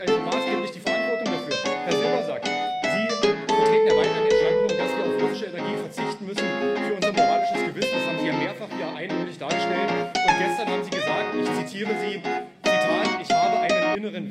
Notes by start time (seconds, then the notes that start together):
0.07 D3 A3 C4 F4 A4
0.31 C4 F4 A4 C5
0.46 D3 A3 C4 F4 A4
0.86 D3 A3 C4 F4 A4 E5
1.26 D3 A3 C4 F4 A4 D5
1.51 C5
1.63 E3 B3 D4 G#4 C#5
1.89 B3 D4 G#4 D5
2.03 E3 B3 D4 G#4
2.42 E3 B3 D4 G#4 F#5
2.82 E3 B3 D4 G#4 E5
3.09 D5
3.22 A2 C#3 E3 A3 C#4 G#4
3.47 E3 A3 C#4 G#4 A4
3.61 A2 C#3 E3 A3 C#4 G#4
3.90 B4
4.00 A2 C#3 E3 A3 C#4 G#4
4.04 A4
4.30 B4
4.39 A2 C#3 E3 A3 C#4 G#4
4.69 C5
4.79 G#2 D#3 F#3 C4 D#4 G#4
5.03 F#3 C4 D#4 G#4
5.18 G#2 D#3 F#3 C4 D#4 G#4
5.58 G#2 D#3 F#3 C4 D#4 G#4
5.97 G#2 D#3 F#3 C4 D#4 G#4
6.36 C#3 G#3 C4 F4 G#4 C#5
6.60 C4 F4 G#4
6.75 C#3 G#3 C4 F4 G#4
7.02 D#5
7.14 C#3 G#3 C4 F4 G#4 F5
7.53 C#3 G#3 C4 F4 G#4
7.82 C5
7.92 F3 C4 D#4 A4
8.17 C4 D#4 A4
8.32 F3 C4 D#4 A4
8.70 F3 C4 D#4 A4
9.09 F3 C4 D#4 A4
9.49 A#2 F3 G#3 C#4 F4 A#4 F5
9.74 G#3 C#4 F4 A#4
9.88 A#2 F3 G#3 C#4 F4 A#4
10.15 F#5
10.27 A#2 F3 G#3 C#4 F4 A#4 G#5
10.67 A#2 F3 G#3 C#4 F4 A#4
10.92 D#5
11.07 G#2 D#3 F#3 B3 D#4 G#4
11.32 F#3 B3 D#4 G#4
11.45 G#2 D#3 F#3 B3 D#4 G#4
11.85 C#3 G#3 B3 F4 G#4
12.24 C#3 G#3 B3 F4 G#4
12.64 F#3 A#3 D#4 F#4 D#5
12.87 A#3 D#4 F#4
13.02 F#3 A#3 D#4 F#4 F#5
13.30 F5
13.42 F#3 A#3 D#4 F#4
13.69 D#5
13.81 F#3 A#3 D#4 F#4